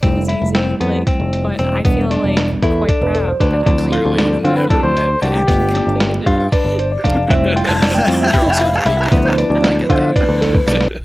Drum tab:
HH |x-x-x-x-x-x-x-|x-x-x-x-x-x-x-|x-x-x-x-x-x-x-|x-x-x-x-x-x-x-|
SD |----o---------|--o-o-o-----o-|----o---------|--o-o---o---o-|
BD |o-------o-----|o-----o-o---o-|o-------o-----|o-----o-o---o-|

HH |x-x-x-x-x-x-x-|x-x-x-x-x-x-x-|
SD |----o-------o-|----o-----o-oo|
BD |o-------o-----|o-----o-o--o--|